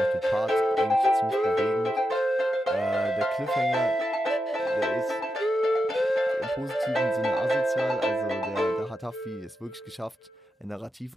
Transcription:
Already playing: A4 C5 D5 F5
0.22 A4 C5 D5 F5
0.35 D5 F5
0.48 E4 G4 A4 C5 E5 G5
0.76 E4 A4 C5 E5 G5
0.90 E4 C5 G5
1.03 E4 G4 C5 E5 G5
1.30 E4 A4 C5 E5 G5
1.44 E4 C5 G5
1.57 E4 G4 C5 E5 G5
1.85 E4 C5 E5 G5
1.97 E4 C5 G5
2.10 A4 C5 F5
2.39 A4 C5 F5
2.53 C5 F5
2.66 A4 C5 E5 F5
2.92 A4 C5 F5
3.05 C5 F5
3.21 A4 C5 F5
3.46 A4 C5 F5
3.60 C5 F5
3.73 E4 A4 C5 E5 A5
3.99 E4 A4 E5 A5
4.13 E4 A4 A5
4.25 E4 A4 C5 E5 A5
4.30 D5
4.47 D5
4.54 E4 A4 C5 E5 A5
4.67 E4 A4 A5
4.82 E4 A4 C5 E5 A5
5.09 E4 A4 E5 A5
5.22 E4 A4 A5
5.35 A4 D5 F5
5.39 A4
5.63 A4 D5 F5
5.75 D5 F5
5.89 A4 D5 F5
5.93 C5
6.16 A4 D5 F5
6.29 D5 F5
6.42 A4 D5 F5
6.47 D5
6.69 A4 D5 F5
6.83 D5 F5
6.95 E4 A4 C5 E5 A5
7.24 E4 A4 E5 A5
7.37 E4 A4 A5
7.50 E4 A4 C5 E5 A5
7.78 E4 A4 E5 A5
7.90 E4 A4 A5
8.02 E4 A4 C5 E5 A5
8.29 E4 A4 E5 A5
8.43 E4 A4 A5
8.55 E4 A4 C5 E5 A5

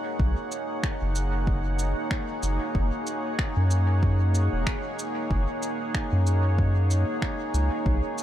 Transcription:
Already playing: A#3 D#4 G#4 C#5 F#5
0.19 B1, kick
0.52 shaker
0.83 finger snap, kick
1.02 F#1
1.15 shaker
1.47 kick
1.79 shaker
2.11 finger snap, kick
2.43 F#1, shaker
2.75 F#1, kick
3.07 shaker
3.39 finger snap, kick
3.57 F#2
3.71 shaker
4.03 kick
4.35 shaker
4.53 E1
4.67 finger snap, kick
4.99 shaker
5.30 F#1, kick
5.63 shaker
5.95 finger snap, kick
6.13 F#2
6.27 shaker
6.58 kick
6.91 shaker
7.22 finger snap, kick
7.54 C#2, shaker
7.86 B1, kick
8.18 shaker

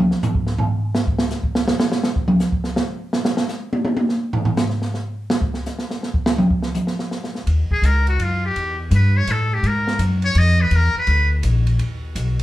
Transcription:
0.11 snare
0.23 floor tom, hi-hat pedal
0.35 kick
0.47 snare
0.58 floor tom
0.95 snare
1.07 kick
1.19 snare
1.30 snare, hi-hat pedal
1.43 kick
1.55 snare
1.68 snare
1.80 snare
1.92 snare
2.03 snare
2.16 kick
2.28 mid tom
2.40 snare, hi-hat pedal
2.52 kick
2.64 snare
2.76 snare
3.13 snare
3.25 snare
3.37 snare
3.49 snare, hi-hat pedal
3.73 high tom
3.85 high tom
3.97 high tom
4.09 snare
4.33 floor tom
4.45 floor tom
4.57 snare, hi-hat pedal
4.70 snare
4.82 snare
4.94 snare
5.30 snare
5.42 kick
5.54 snare
5.66 snare, hi-hat pedal
5.79 snare
5.91 snare
6.03 snare
6.14 kick
6.26 snare
6.38 mid tom
6.50 kick
6.62 snare
6.74 hi-hat pedal, mid tom
6.87 snare
6.99 snare
7.11 snare
7.24 snare
7.35 snare
7.47 D#2, ride
7.71 G#4, muted upright bass stroke, kick
7.82 C#2 A#4, hi-hat pedal, ride
8.07 F#4, ride
8.19 F#2 F4, ride
8.46 G4
8.56 E2, ride
8.91 G2, hi-hat pedal, ride
8.95 B4
9.17 C#5
9.27 A2 A4, hi-hat pedal, ride
9.54 G4
9.63 G#2, ride
9.67 A#4
9.87 snare
9.99 F#2, hi-hat pedal, ride
10.22 C#5, ride
10.35 F2 D#5, ride
10.62 B4
10.71 E2, ride
10.76 A#4
10.95 B4, muted upright bass stroke
11.07 D2, ride
11.43 A#1, hi-hat pedal, ride
11.67 ride
11.79 D#2, ride
12.15 B1, hi-hat pedal, ride
12.39 ride

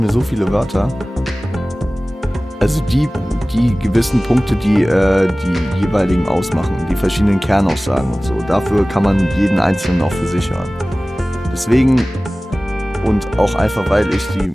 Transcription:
Already playing: G3 C4 E4 G4 A#4 C5 E5 A#5
0.09 A#1, cross-stick, mid tom, shaker
0.20 kick, high bongo, shaker
0.36 shaker
0.47 G1, cross-stick, shaker
0.62 high bongo, shaker
0.73 A#1 G3 C4 E4 C5, kick, low conga, shaker
0.89 shaker
1.00 cross-stick, low bongo, shaker
1.16 C2, shaker
1.27 kick, clap, high bongo, shaker
1.43 mid tom, low bongo, shaker
1.52 F1 A3 C4 F4 A4 C5 F5 C6, cross-stick, low conga, shaker
1.57 C5
1.70 shaker
1.81 F1, kick, low conga, shaker
1.97 shaker
2.08 shaker
2.23 F1, cross-stick, mid tom, shaker
2.35 kick, high bongo, shaker
2.50 shaker
2.61 G1, cross-stick, shaker
2.76 high bongo, shaker
2.88 kick, low conga, shaker
3.03 shaker
3.14 A1, cross-stick, mid tom, low bongo, shaker
3.30 G1, shaker
3.41 A1, kick, high tom, high bongo, shaker
3.57 mid tom, low bongo, shaker
3.68 F1, mid tom, low conga, shaker
3.84 floor tom, shaker
3.93 G1 G3 A#3 D4 G4 D5 A5, kick, crash, low conga, shaker
3.98 A#4
4.11 shaker
4.22 shaker
4.37 cross-stick, mid tom, shaker
4.49 kick, high bongo, shaker
4.65 shaker
4.75 A#1 A#4, cross-stick, shaker
4.90 high bongo, shaker
5.02 kick, low conga, shaker
5.18 shaker
5.29 D2, cross-stick, low bongo, shaker
5.45 shaker
5.56 kick, clap, high bongo, shaker
5.71 mid tom, low bongo, shaker
5.82 F1 A4, cross-stick, low conga, shaker
5.99 shaker
6.07 G1 G3 A#3 D4 E5, kick, low conga, shaker
6.12 A4
6.25 shaker
6.36 shaker
6.51 G4, cross-stick, mid tom, shaker
6.63 kick, high bongo, shaker
6.79 shaker
6.90 G1 F4, shaker
7.05 high bongo, shaker
7.16 kick, low conga, shaker
7.32 shaker
7.43 D2, cross-stick, low bongo, shaker
7.59 shaker
7.70 kick, clap, high bongo, shaker
7.85 mid tom, low bongo, shaker
7.94 C2 E3 A#3 C4 C5 A#5, cross-stick, open hi-hat, low conga, shaker
7.99 G4
8.13 shaker
8.24 G4, kick, low conga, shaker
8.39 shaker
8.51 shaker
8.66 cross-stick, mid tom, shaker
8.77 kick, high bongo, shaker
8.93 shaker
9.04 A#1 C5, cross-stick, shaker
9.19 high bongo, shaker
9.31 kick, low conga, shaker
9.46 shaker
9.58 G1, cross-stick, low bongo, shaker
9.74 shaker
9.84 kick, clap, high bongo, shaker
10.00 mid tom, low bongo, shaker
10.09 F1 F3 A3 C4 A4 F5 C6, cross-stick, open hi-hat, low conga, shaker
10.14 A4
10.27 shaker
10.38 F1, kick, low conga, shaker
10.54 shaker
10.65 shaker
10.80 G4, cross-stick, mid tom, shaker
10.87 F4
10.92 G4, kick, high bongo, shaker
11.08 shaker
11.18 F1 F4, open hi-hat, shaker
11.33 high bongo, shaker
11.45 kick, low conga, shaker
11.61 shaker
11.71 C2 F3 A3 C4 G#4, cross-stick, mid tom, low bongo, shaker
11.80 A4
11.88 shaker
11.99 kick, clap, high bongo, shaker
12.14 mid tom, low bongo, shaker
12.25 cross-stick, open hi-hat, low conga, shaker
12.42 shaker
12.50 G1 G3 A#3 D4 G4 D5 A5, kick, low conga, shaker
12.55 A#4
12.68 shaker
12.79 shaker
12.94 cross-stick, mid tom, shaker
13.06 kick, high bongo, shaker
13.22 shaker
13.33 A#1 A#4, cross-stick, shaker
13.47 high bongo, shaker
13.59 kick, low conga, shaker
13.75 shaker
13.86 D2, cross-stick, low bongo, shaker
14.02 shaker
14.13 kick, clap, high bongo, shaker
14.28 mid tom, low bongo, shaker
14.39 F1 A4, cross-stick, open hi-hat, low conga, shaker

